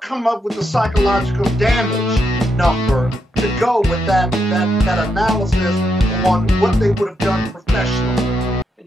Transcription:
0.50 snare
0.61 high tom
0.74 mid tom
0.85 floor tom
0.97 B1 B2, kick, closed hi-hat
1.21 B1 B2, closed hi-hat
1.45 B1 B2, snare, closed hi-hat
1.68 A2 A3, kick, closed hi-hat
1.93 closed hi-hat
2.16 B1 B2, kick, closed hi-hat
2.40 B1 B2, snare, closed hi-hat
2.64 A2 A3, kick, closed hi-hat
2.89 B1 B2, kick, closed hi-hat
3.12 muted distorted electric guitar stroke, muted overdriven electric guitar stroke, muted fingered electric bass stroke, closed hi-hat
3.37 B1 B2, snare, closed hi-hat
3.60 muted distorted electric guitar stroke, muted fingered electric bass stroke, muted overdriven electric guitar stroke, closed hi-hat
3.84 E2 E3, kick, closed hi-hat
4.08 B1 B2, closed hi-hat
4.32 G#2 G#3, snare, closed hi-hat
4.57 closed hi-hat
4.80 A1 A2, kick, closed hi-hat
4.94 snare
5.04 A1 A2, closed hi-hat
5.28 A1 A2, snare, closed hi-hat
5.52 F#2 F#3, kick, closed hi-hat
5.77 closed hi-hat
6.01 A1 A2, kick, closed hi-hat
6.25 A1 A2, snare, closed hi-hat
6.49 F#2 F#3, kick, closed hi-hat
6.73 A1 A2, kick, closed hi-hat
6.97 muted distorted electric guitar stroke, muted fingered electric bass stroke, muted overdriven electric guitar stroke, closed hi-hat
7.21 A1 A2, snare, closed hi-hat
7.45 muted distorted electric guitar stroke, muted fingered electric bass stroke, muted overdriven electric guitar stroke, closed hi-hat
7.69 B1 B2, kick, closed hi-hat
7.93 closed hi-hat
8.17 snare, closed hi-hat
8.41 closed hi-hat

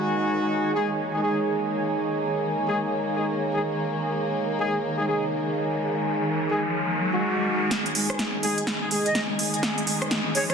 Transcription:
Already playing: D#3 G#3 D#4 F#4 G#4 C#5 G#5
0.03 A#3
0.75 G#3 D#4 G#4
1.14 G#3 D#4 G#4
1.23 G#3 D#4 G#4
2.67 G#3 D#4 G#4
3.15 G#3 D#4 G#4
3.54 G#3 D#4 G#4
3.87 riser
4.59 G#3 D#4 G#4
4.98 G#3 D#4 G#4
5.07 G#3 D#4 G#4
6.51 G#3 D#4 G#4
7.14 G#3 D#4 F#4
7.71 D#3 G#3 G#4, snare, closed hi-hat, riser
7.86 closed hi-hat
7.95 D#5, open hi-hat
8.10 cross-stick, closed hi-hat
8.19 snare, closed hi-hat
8.43 G#3 D#4 G#4, open hi-hat
8.58 closed hi-hat
8.67 snare, closed hi-hat
8.82 G#3 D#4 G#4
8.91 G#3 D#4 G#4, open hi-hat
9.06 D#5, closed hi-hat
9.15 snare, closed hi-hat
9.39 open hi-hat
9.54 closed hi-hat
9.63 snare, closed hi-hat
9.78 closed hi-hat
9.87 open hi-hat
10.02 cross-stick, closed hi-hat
10.11 snare, closed hi-hat
10.35 G#3 D#4 G#4 C#5, open hi-hat
10.50 C#5, cross-stick, closed hi-hat

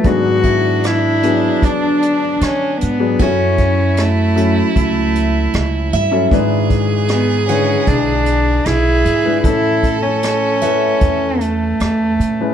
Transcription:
0.04 G#1 G#2 F#3 B3 D4 F#4 G#4, kick, closed hi-hat
0.44 E4, kick, closed hi-hat
0.84 E4, cross-stick, closed hi-hat
1.23 F#3 B3 D4 G#4, closed hi-hat
1.62 D3 D4, kick, closed hi-hat
2.02 closed hi-hat
2.41 D3 C#4, cross-stick, closed hi-hat
2.81 G#2 B3, closed hi-hat
3.00 F#3 B3 D4 G#4
3.19 F#2 F#3 C#4 E4 F#4 A4, kick, closed hi-hat
3.58 kick, closed hi-hat
3.97 A3, cross-stick, closed hi-hat
4.36 F#3 C#4 E4 A4, closed hi-hat
4.76 C#2 A3, kick, closed hi-hat
5.15 closed hi-hat
5.53 C#2, cross-stick, closed hi-hat
5.93 G2 E5, closed hi-hat
6.11 F#3 C#4 E4 A4
6.31 G#1 G#2 G#3 D4 E4 G#4 B4, kick, closed hi-hat
6.70 kick, closed hi-hat
7.08 B3, cross-stick, closed hi-hat
7.49 D3 G#3 C#4 E4 B4 F#5, closed hi-hat
7.87 B1 D4, kick, closed hi-hat
8.26 closed hi-hat
8.65 B1 E4 G#4, cross-stick, closed hi-hat
9.05 G#2, closed hi-hat
9.25 G#3 D4 E4 B4
9.43 A1 A2 A3 C#4 E4 A4, kick, closed hi-hat
9.83 kick, closed hi-hat
10.02 C#4
10.23 cross-stick, closed hi-hat
10.62 A3 C#4 E4 B4 E5, closed hi-hat
11.01 E2, kick, closed hi-hat
11.41 A3, closed hi-hat
11.80 E2, cross-stick, closed hi-hat
12.19 A2, closed hi-hat
12.41 G#3 C#4 E4 B4

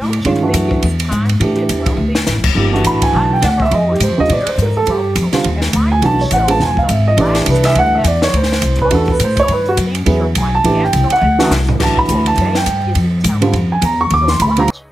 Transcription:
Already playing: A2
0.13 ride
0.25 G2 D#3 G#3 C#4 F4, kick, ride
0.42 E3 A3 D4 F#4
0.53 F#2, kick, hi-hat pedal, ride
0.71 kick
0.83 E2, kick, ride
1.00 ride
1.11 G#2, kick, hi-hat pedal
1.29 ride
1.40 A2 E3 A3 D4 G4, kick, ride
1.69 E2, kick, hi-hat pedal, ride
1.86 kick, ride
1.97 D2
2.15 snare
2.27 A1, snare, hi-hat pedal
2.36 F#1
2.44 D1, kick, crash
2.55 G1 F3 A#3 D#4 G4, kick
2.72 E3 A3 D4 F#4
2.84 A1 B5, kick, hi-hat pedal, ride
3.02 G#5, kick, ride
3.13 B1 A5, kick
3.33 G5
3.42 D2 F#5, kick, snare, hi-hat pedal, ride
3.60 E5, kick
3.71 F2 D#5, kick, ride
3.91 G4
4.00 G#2 C5, kick, hi-hat pedal, ride
4.08 F2
4.17 D#2 D3 G3 C4 F4 D#5
4.29 A#2 D5, kick, ride
4.46 C5, muted upright bass stroke, ride
4.58 G#2, kick, hi-hat pedal
4.62 A#4
4.77 A4
4.87 G2 G4, kick, ride
5.15 F2, kick, hi-hat pedal, ride
5.32 D3 G3 C4 F4, muted upright bass stroke, snare, ride
5.44 D#2, kick, ride
5.61 snare
5.73 D2, kick, hi-hat pedal, ride
5.92 G#5
6.02 B1 E3 A3 D4 F#4 A5, kick, ride
6.21 C#5
6.31 A1 F#5, kick, hi-hat pedal, ride
6.47 G#3 B3 D4 F4 A5, ride
6.59 E1 G#5, kick, snare
6.77 F5, kick
6.88 G#1 E5, kick, hi-hat pedal, ride
7.08 D#5
7.17 A1 E3 A3 D4 G4 D5, kick, ride
7.35 G4, snare, ride
7.46 C2 B4, kick, hi-hat pedal, ride
7.64 E5, snare, ride
7.75 D2 F#5, kick, ride
7.95 E5
8.04 E2 D5, kick, hi-hat pedal, ride
8.22 C#5, snare
8.33 D2, kick, ride
8.37 C5
8.43 snare
8.52 snare
8.62 C2, kick, hi-hat pedal, ride
8.79 B4, kick
8.91 E2 E3 A3 D4 F#4, kick, ride
8.95 A4
9.08 B4, kick
9.19 A2, hi-hat pedal, ride
9.24 C5
9.37 C#5, kick, ride
9.48 G2, kick, ride
9.52 B4
9.69 F#4
9.77 F#2, kick, hi-hat pedal, ride
9.95 ride
10.06 E2 F#3 B3 E4 G#4, kick, ride
10.35 B1 G#5, kick, hi-hat pedal, ride
10.55 A5
10.64 A1 E3 A3 D4 G4, kick, ride
10.84 G5
10.93 C2, kick, hi-hat pedal, ride
11.10 F#5, ride
11.21 D2
11.38 E3 A3 D4 F#4, snare
11.50 C2, snare, hi-hat pedal
11.69 floor tom
11.79 B1 E3 A3 D4 F#4 A5, kick, snare, crash
11.97 B5, kick
12.08 D2, kick, hi-hat pedal, ride
12.26 A5, ride
12.37 F#2, kick, ride
12.55 G5, snare
12.66 G2, kick, hi-hat pedal, ride
12.95 F2, kick, ride
13.24 G#2, kick, hi-hat pedal, ride
13.41 D3 G3 C4 F4, ride
13.53 F2, kick, ride
13.72 G#5
13.81 E2 A#5, kick, hi-hat pedal, ride
14.01 C#6
14.10 D#2 D6, kick, ride
14.28 C6, snare
14.40 D2 B5, kick, hi-hat pedal, ride
14.57 D3 G3 C4 F4 A#5, ride

